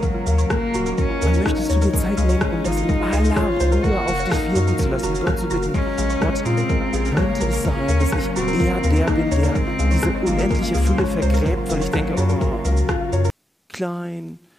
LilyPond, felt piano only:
\new Staff \with { instrumentName = "Felt piano" } { \time 4/4 \key ees \dorian \tempo 4 = 126 bes8 bes8 bes8 ges'8 bes8 bes'8 ees'8 des''8 | aes8 aes8 aes8 f'8 aes8 aes'8 des'8 c''8 | bes8 bes8 bes8 ges'8 bes8 ges'8 bes8 ges'8 | aes8 aes8 aes8 f'8 aes8 aes'8 des'8 bes'8 |
bes8 bes8 bes8 ges'8 bes8 bes'8 ees'8 des''8 | aes8 aes8 aes8 f'8 aes8 aes'8 des'8 c''8 | bes8 bes8 bes8 ges'8 bes8 bes'8 f'8 des''8 | }